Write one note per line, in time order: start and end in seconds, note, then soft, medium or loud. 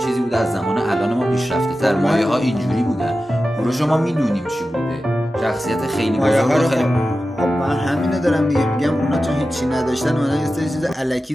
0.00 0.30 C3 medium
0.00 0.21 G4 medium
0.33 1.18 A2 medium
0.33 0.51 F4 medium
0.62 0.76 A4 medium
0.77 0.91 G4 medium
0.92 1.10 F4 loud
1.21 1.40 B2 medium
1.21 1.39 G4 medium
1.50 1.69 C3 medium
1.50 1.69 A4 medium
1.80 1.98 D3 medium
1.80 1.94 G4 medium
1.96 2.09 F4 medium
2.11 2.24 E3 medium
2.11 2.96 E4 medium
2.25 2.39 D3 medium
2.41 2.54 C3 medium
2.55 2.68 B2 medium
2.70 2.83 A2 medium
2.85 2.98 G2 medium
3.00 3.18 A2 medium
3.00 3.85 F4 medium
3.00 3.17 F5 medium
3.29 3.47 A#2 medium
3.29 3.43 E5 medium
3.44 3.58 D5 medium
3.58 3.76 C3 medium
3.58 3.76 C5 medium
3.88 4.73 D3 medium
3.88 4.73 D4 medium
3.88 4.06 A#4 medium
4.16 4.30 D5 medium
4.30 4.45 C5 medium
4.45 4.64 A#4 medium
4.74 4.93 C3 medium
4.74 4.93 E4 medium
4.74 4.93 C5 medium
5.04 5.23 A#2 medium
5.04 5.23 F4 medium
5.04 5.22 D5 medium
5.34 5.52 A2 medium
5.34 5.52 G4 medium
5.34 5.48 C5 medium
5.48 5.62 A#4 medium
5.64 5.82 F2 medium
5.64 6.48 A4 medium
5.79 5.93 G4 medium
5.93 6.11 G2 medium
5.93 6.07 F4 medium
6.07 6.21 E4 medium
6.21 6.40 A2 medium
6.21 6.35 D4 medium
6.38 6.51 C4 medium
6.52 6.70 C3 medium
6.52 7.36 E4 medium
6.52 7.36 C5 medium
6.80 6.94 B2 medium
6.95 7.09 A2 medium
7.09 7.27 G2 medium
7.38 7.56 F2 medium
7.38 8.23 F4 medium
7.38 8.23 A4 medium
7.67 7.81 A2 medium
7.81 7.96 G2 medium
7.97 8.15 F2 loud
8.26 8.44 G2 medium
8.26 8.45 D4 medium
8.26 8.44 B4 medium
8.55 8.73 A2 loud
8.55 8.73 C4 medium
8.55 8.73 C5 medium
8.84 8.98 G2 medium
8.84 9.02 B3 medium
8.84 9.02 D5 medium
8.99 9.13 F2 medium
9.12 9.99 E2 medium
9.12 9.99 C4 medium
9.12 9.27 E5 medium
9.28 9.42 D5 medium
9.42 9.56 C5 medium
9.56 9.71 B4 medium
9.70 9.85 A4 medium
9.86 10.01 G4 medium
10.01 10.20 B2 medium
10.01 10.88 E4 medium
10.01 10.88 B4 medium
10.30 10.45 A2 medium
10.45 10.60 G2 medium
10.59 10.78 F2 medium
10.89 10.93 E2 medium
10.89 10.93 G4 medium
10.89 10.93 C5 medium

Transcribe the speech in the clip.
چیزی بوده از زمان الان ما پیشرفته تر خب مایه ها اینجوری بودن. کوروش رو ما می‌دونیم چی بوده. شخصیت خیلی بزرگ خیلی خب آقا من همینه دارم میگم میگم اونا چون هیچی نداشتن اونا یه سری چیز الکی